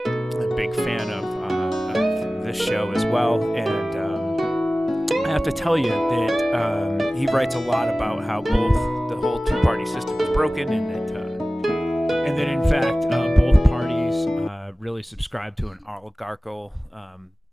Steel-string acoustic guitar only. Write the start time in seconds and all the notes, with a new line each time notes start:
0.06 B2 D#4
0.51 F#4
0.77 F#3 C#4
0.99 D#4
1.23 F#4
1.50 F#2 C#4
1.71 D#4
1.95 A3
2.22 F#3
2.67 D#4
2.94 A2 E3 C#4 E4
3.41 E4
3.69 E3 E4
4.16 E4
4.42 E3 E4
4.88 C#4
5.15 G2
5.60 F#2
5.88 E2 E3 D4 E4 G#4
6.32 G#4
6.59 E3 E4
7.04 G#4
7.32 B2 C#4
7.54 E4
7.77 D4
8.05 G#2
8.48 A2
8.75 B2 D#4
9.23 A4
9.50 F#3 D#4
9.94 F#4
10.07 A4
10.21 F#2 D#4
10.68 A3
10.94 F#3
11.40 D#4
11.68 E2 E4
12.12 G#4
12.38 E3
12.82 E4
13.10 B2
13.55 G#4
13.81 E3 E4
14.27 D4